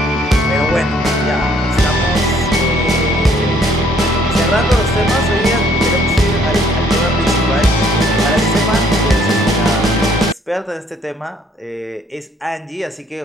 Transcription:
Already playing: D2 D3 A3 D4 F#4 D5
0.00 D3
0.06 D3 A3 D6
0.14 D3 A3 D6
0.22 D3 A3 D6
0.28 D2 D3 A3 D6, kick, snare
0.34 C#6
0.39 D3 A3 C#6
0.46 D3 A3
0.51 D3 A3 C#6
0.59 D3 A3 C#6
0.69 D2 D3 A3 F#4
0.77 D3 A3
0.85 D3 A3
0.92 D3 A3
1.00 D3 A3
1.05 D2 D3 A3 F#5, snare
1.13 D3 A3 F#5
1.21 D3 A3 F#5
1.28 D3 A3 F#5
1.34 F#5
1.39 B1 D3 A3 F#5
1.46 D3 A3
1.51 D3 A3 F#5
1.58 F#5
1.63 D3 A3 F#5
1.70 D3 A3 F#5
1.77 E1 E3 G3 E4 G4 A5, kick, snare, crash
1.85 E3 G3 A5
1.93 E3 G3 A5
2.00 E3 G3 A5
2.07 E3 G3
2.14 E3 G3 B5, snare
2.23 E3 G3 B5
2.31 E3 G3 B5
2.38 E3 G3 B5
2.47 E3 G3
2.52 E1 E3 G3 C#6, snare
2.60 E3 G3 C#6
2.68 E3 G3 C#6
2.74 C#6
2.78 E3 G3
2.83 E3 C#6
2.87 E1 G3 C#6, snare
2.93 E3 G3
2.98 E3 C#6
3.02 G3 C#6
3.08 E3 G3
3.13 E3 G3 C#6
3.20 E3 C#6
3.24 D2 G3 B5, kick, snare
3.31 E3 G3 B5
3.39 E3 G3 B5
3.47 E3 G3
3.52 E3 G3 B5
3.61 E1 E3 G3, snare
3.69 E3 G3
3.78 E3 G3
3.85 E3 G3
3.92 E3 G3
3.98 E1 E3 G3 E5, snare
4.07 E3 G3 E5
4.14 E3 G3 E5
4.21 E3 G3 E5
4.30 E3 G3 E5
4.35 E1 E5, snare
4.39 E3 G3
4.45 E3 G3 E5
4.51 E5
4.56 E3 G3 E5
4.62 E3 G3
4.67 E3 E5
4.71 E1 G3 G5, kick, snare
4.79 E3 G3 G5
4.87 E3 G3 G5
4.94 E3 G3 G5
5.02 E3 G3
5.08 E3 G3 A5, snare
5.15 E3 G3 A5
5.24 E3 G3 A5
5.31 E3 A5
5.35 G3 A5
5.40 E3 G3
5.44 E1 E3 C#6, snare
5.49 G3 C#6
5.55 E3 G3
5.60 E3 C#6
5.65 G3 C#6
5.71 E3 G3
5.75 E3 C#6
5.80 G3, snare
5.84 E3 G3 C#6
5.92 E3 C#6
5.96 G3 C#6
6.01 E3 G3
6.07 E3 G3 C#6
6.16 E1 E3 G3 B5, kick, snare
6.24 E3 G3 B5
6.32 E3 G3
6.36 B5
6.40 E3 G3 B5
6.47 E3 G3
6.54 E1 E3 G3, snare
6.63 E3 G3
6.71 E3 G3
6.78 E3 G3
6.87 E1 E3 G3
6.91 E3 E5, snare
6.96 G3 E5
7.01 E3 G3
7.07 E3 G3 E5
7.14 E3 E5
7.18 G3 E5
7.24 B1 E3 G3, snare
7.29 E3 E5
7.33 G3 E5
7.40 E3 G3
7.44 E3 E5
7.48 G3 E5
7.54 E3 G3
7.59 A2 E5
7.63 A1 E3 A3 C#5 G5, kick, snare, crash
7.70 A2 E3 G5
7.77 A2 E3 G5
7.82 A2, snare
7.87 E3 G5
7.94 A2 E3 G5
8.01 A2 E3 A5, snare
8.10 A2 E3 A5
8.16 A2 E3 A5, snare
8.25 A2 E3 A5
8.32 A2 E3 A5
8.37 A1 A2 E3 B5, snare
8.46 A2 E3 B5
8.54 A2 E3 B5, snare
8.62 A2 E3 B5
8.70 A1 A2 E3 B5, snare
8.77 A2 E3 B5
8.85 A2 E3 B5
8.92 A2 E3 B5, snare
8.99 A2 B5
9.04 E3
9.10 G2 A2 E3 A5, kick, snare
9.17 A2 E3 A5
9.24 A2 E3 A5
9.29 A2, snare
9.33 E3 A5
9.40 A2 E3
9.47 A1 A2 E3, snare
9.56 A2 E3
9.63 A2 E3, snare
9.72 A2 E3
9.80 A2 E3, snare
9.84 A1 A2 E3 G5
9.92 A2 E3 G5
9.99 A2 E3 G5, snare
10.08 A2 E3 G5
10.15 A2 E3 G5
10.21 A1 G5, snare
10.25 A2 E3

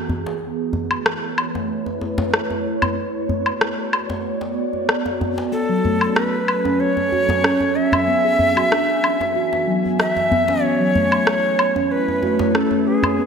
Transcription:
Already playing: E3 B3 F#4 G#4
0.09 djembe bass
0.26 djembe slap
0.42 A3 E4 B4 C#5
0.73 djembe bass
0.91 low woodblock
1.06 cross-stick
1.38 low woodblock
1.55 djembe tone
1.86 djembe tone
2.01 djembe tone
2.18 djembe slap, djembe bass
2.34 cross-stick
2.50 djembe tone
2.82 djembe bass, low woodblock
2.97 B3 F#4 D5
3.29 djembe bass
3.46 low woodblock
3.61 cross-stick
3.93 low woodblock
4.10 djembe slap, djembe tone
4.41 djembe slap
4.73 djembe tone
4.89 cross-stick
5.06 djembe slap, djembe tone
5.21 djembe bass
5.38 djembe slap
5.52 F#3 B3 C#4 A4 G#5
5.69 F#3
5.84 A3, djembe bass
6.01 low woodblock
6.16 B4, cross-stick
6.48 low woodblock
6.65 C#4, djembe tone
6.80 C#5
6.97 djembe tone
7.12 F#4, djembe tone
7.29 djembe slap, djembe bass
7.44 C#4, cross-stick
7.60 djembe tone
7.76 C#4 E5
7.92 djembe bass, low woodblock
8.08 E3 B3 F#4
8.25 G#4
8.39 djembe bass
8.57 F#4, low woodblock
8.72 D4, cross-stick
9.04 low woodblock
9.20 djembe slap, djembe tone
9.36 F#4
9.53 djembe slap
9.67 F#3
9.86 djembe tone
10.00 E5, cross-stick
10.16 djembe slap, djembe tone
10.31 B3, djembe bass
10.48 C#4, djembe slap
10.63 A3 B3 E4 B4 C#5
10.80 F#3
10.95 A3, djembe bass
11.12 low woodblock
11.27 cross-stick
11.59 low woodblock
11.76 C#4, djembe tone
11.91 B4
12.08 djembe tone
12.23 F#4, djembe tone
12.39 djembe slap, djembe bass
12.55 C#4 A4, cross-stick
12.71 djembe tone
12.87 C#4 G#4
13.03 djembe bass, low woodblock
13.19 B3

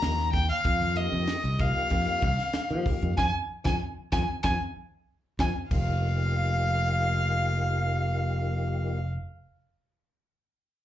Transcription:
Already playing: F3 A#3 D#4 G4 A#5
0.02 D#2, snare, closed hi-hat
0.19 snare
0.33 D#2 G5, kick, open hi-hat, high conga, low conga
0.49 F5, closed hi-hat
0.64 F2, kick, closed hi-hat
0.81 closed hi-hat, high conga
0.95 F3 A#3 D#4 G4 D#5, closed hi-hat
1.12 F2, high conga
1.27 snare, closed hi-hat
1.44 C2, closed hi-hat
1.58 F3 A#3 D#4 G4 F5, kick, closed hi-hat, low conga
1.90 F2, kick, closed hi-hat
2.07 closed hi-hat
2.22 C2, kick, closed hi-hat, high conga
2.38 snare, closed hi-hat
2.53 muted fingered electric bass stroke, snare, closed hi-hat
2.70 F3 A#3 D#4 G4, closed hi-hat
2.86 kick, open hi-hat, high conga, low conga
3.02 F2, closed hi-hat
3.16 F2 C4 D#4 F4 G#5, kick, snare, high conga
3.64 F2 C4 D#4 F4 G#5, kick, snare, high conga
4.12 F2 C4 D#4 F4 G#5, kick, snare, high conga
4.43 F2 C4 D#4 F4 G#5, kick, snare, high conga
5.39 F2 C4 D#4 F4 G#5, kick, snare, high conga
5.70 F1 F3 A#3 D#4 G4 F5, kick, crash, high conga

